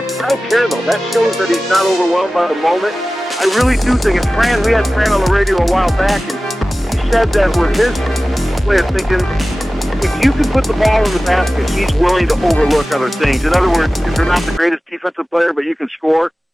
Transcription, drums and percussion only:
0.09 open hi-hat medium
0.20 cross-stick medium
0.30 closed hi-hat medium
0.51 closed hi-hat soft
0.71 closed hi-hat medium
0.92 closed hi-hat medium
1.13 closed hi-hat medium
1.33 closed hi-hat medium
1.54 closed hi-hat medium
1.75 open hi-hat medium
3.30 snare medium
3.40 snare medium
3.51 snare medium
3.61 kick loud
3.61 closed hi-hat medium
3.61 crash loud
3.82 closed hi-hat medium
3.92 kick medium
4.02 closed hi-hat medium
4.23 kick loud
4.23 closed hi-hat medium
4.34 cross-stick medium
4.44 snare loud
4.44 clap medium
4.44 closed hi-hat medium
4.64 closed hi-hat medium
4.75 cross-stick medium
4.85 closed hi-hat medium
5.06 open hi-hat loud
5.26 kick loud
5.26 closed hi-hat medium
5.47 closed hi-hat medium
5.58 kick medium
5.68 closed hi-hat medium
5.88 kick loud
5.88 closed hi-hat medium
5.99 cross-stick medium
6.09 snare loud
6.09 clap medium
6.09 closed hi-hat medium
6.30 cross-stick soft
6.30 closed hi-hat medium
6.51 closed hi-hat medium
6.61 cross-stick soft
6.71 kick medium
6.71 open hi-hat medium
6.92 kick loud
6.92 closed hi-hat medium
7.13 closed hi-hat medium
7.23 kick medium
7.33 closed hi-hat medium
7.54 kick loud
7.54 closed hi-hat medium
7.65 cross-stick medium
7.75 snare loud
7.75 clap medium
7.75 closed hi-hat medium
7.95 closed hi-hat medium
8.06 cross-stick medium
8.16 closed hi-hat medium
8.37 open hi-hat medium
8.57 kick loud
8.57 closed hi-hat medium
8.78 closed hi-hat soft
8.89 kick medium
8.99 closed hi-hat medium
9.20 kick loud
9.20 closed hi-hat medium
9.30 cross-stick medium
9.40 snare loud
9.40 clap medium
9.40 closed hi-hat medium
9.61 cross-stick medium
9.61 closed hi-hat medium
9.82 closed hi-hat medium
9.92 cross-stick medium
10.02 kick medium
10.02 open hi-hat medium
10.23 kick loud
10.23 closed hi-hat medium
10.44 closed hi-hat soft
10.54 kick medium
10.64 closed hi-hat medium
10.85 kick loud
10.85 closed hi-hat medium
10.96 cross-stick medium
11.06 snare loud
11.06 clap medium
11.06 closed hi-hat medium
11.26 closed hi-hat medium
11.37 cross-stick medium
11.47 closed hi-hat medium
11.68 open hi-hat medium
11.88 kick loud
11.88 closed hi-hat medium
12.09 closed hi-hat medium
12.20 kick medium
12.30 closed hi-hat medium
12.50 kick loud
12.50 closed hi-hat medium
12.61 cross-stick medium
12.71 snare loud
12.71 clap medium
12.71 closed hi-hat medium
12.92 cross-stick medium
12.92 closed hi-hat medium
13.13 closed hi-hat medium
13.23 cross-stick medium
13.33 kick medium
13.33 open hi-hat loud
13.54 kick loud
13.54 closed hi-hat medium
13.75 closed hi-hat medium
13.86 kick medium
13.95 closed hi-hat medium
14.16 kick loud
14.16 closed hi-hat medium
14.27 cross-stick medium
14.37 snare loud
14.37 clap medium
14.37 closed hi-hat medium

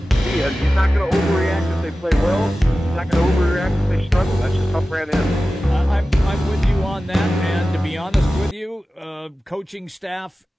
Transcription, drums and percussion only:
0.11 kick loud
0.11 crash loud
1.12 snare loud
1.12 open hi-hat medium
2.11 kick loud
2.11 open hi-hat medium
2.62 kick medium
3.12 snare loud
3.12 open hi-hat medium
4.12 kick loud
4.12 open hi-hat medium
5.12 snare loud
5.12 open hi-hat medium
6.12 kick loud
6.12 open hi-hat medium
6.63 kick medium
7.14 snare loud
7.14 open hi-hat medium
8.14 kick loud
8.14 open hi-hat medium

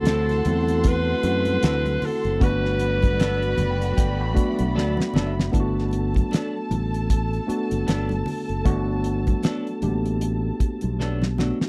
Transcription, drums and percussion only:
0.05 snare loud
0.05 closed hi-hat medium
0.05 muted conga soft
0.29 snare soft
0.29 closed hi-hat soft
0.45 closed hi-hat medium
0.45 muted conga soft
0.45 high conga medium
0.45 low conga medium
0.68 closed hi-hat medium
0.84 kick medium
0.84 closed hi-hat medium
0.84 muted conga soft
1.23 closed hi-hat medium
1.45 closed hi-hat medium
1.45 high conga medium
1.63 snare loud
1.63 closed hi-hat loud
1.86 closed hi-hat soft
1.86 high conga medium
2.02 open hi-hat medium
2.02 muted conga soft
2.02 low conga medium
2.25 closed hi-hat soft
2.41 kick loud
2.41 closed hi-hat medium
2.41 muted conga soft
2.41 low conga medium
2.65 snare soft
2.79 closed hi-hat medium
2.79 muted conga soft
3.03 kick medium
3.03 closed hi-hat soft
3.03 high conga medium
3.20 snare loud
3.20 closed hi-hat medium
3.42 closed hi-hat soft
3.58 closed hi-hat medium
3.58 high conga medium
3.58 low conga medium
3.82 closed hi-hat medium
3.97 kick medium
3.97 closed hi-hat medium
3.97 muted conga soft
4.37 kick medium
4.37 closed hi-hat medium
4.37 muted conga soft
4.59 closed hi-hat medium
4.59 high conga medium
4.78 snare medium
4.97 snare medium
4.97 high conga medium
5.14 snare loud
5.14 muted conga soft
5.14 low conga medium
5.40 snare medium
5.53 kick loud
5.53 closed hi-hat medium
5.53 muted conga soft
5.53 low conga medium
5.79 snare soft
5.91 closed hi-hat medium
5.91 muted conga soft
6.14 kick medium
6.14 closed hi-hat soft
6.14 high conga medium
6.31 snare loud
6.31 closed hi-hat medium
6.31 muted conga soft
6.71 closed hi-hat medium
6.71 muted conga soft
6.71 high conga medium
6.71 low conga medium
6.94 closed hi-hat medium
7.10 kick medium
7.10 closed hi-hat medium
7.10 muted conga soft
7.33 closed hi-hat soft
7.49 closed hi-hat medium
7.49 muted conga soft
7.71 closed hi-hat medium
7.71 high conga medium
7.88 snare loud
7.88 closed hi-hat medium
7.88 muted conga soft
8.09 closed hi-hat soft
8.09 high conga medium
8.26 open hi-hat medium
8.26 muted conga soft
8.26 low conga medium
8.49 closed hi-hat soft
8.65 kick loud
8.65 closed hi-hat medium
8.65 low conga medium
9.04 closed hi-hat medium
9.04 muted conga soft
9.27 kick medium
9.27 closed hi-hat soft
9.27 high conga medium
9.43 snare loud
9.43 closed hi-hat medium
9.43 muted conga soft
9.67 closed hi-hat soft
9.82 closed hi-hat medium
9.82 muted conga soft
9.82 high conga medium
9.82 low conga medium
10.06 closed hi-hat medium
10.21 closed hi-hat medium
10.21 muted conga soft
10.60 kick medium
10.60 closed hi-hat medium
10.81 closed hi-hat medium
10.81 high conga medium
11.00 snare medium
11.22 snare medium
11.22 high conga medium
11.38 snare medium
11.38 muted conga soft
11.38 low conga medium
11.61 snare medium

